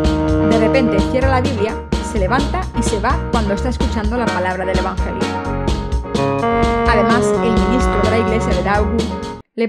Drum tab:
HH |xxxxxxxx|xxxxxxxx|xxxxxxxx|xxxxxxxx|
SD |o-o-o-o-|o-o-o-o-|o-o-o-o-|o-o-o-o-|
BD |oo--oo--|oo--oo--|oo--oo--|oo--oo--|

HH |xxxxxxxx|
SD |o-o-o-oo|
BD |oo--oo--|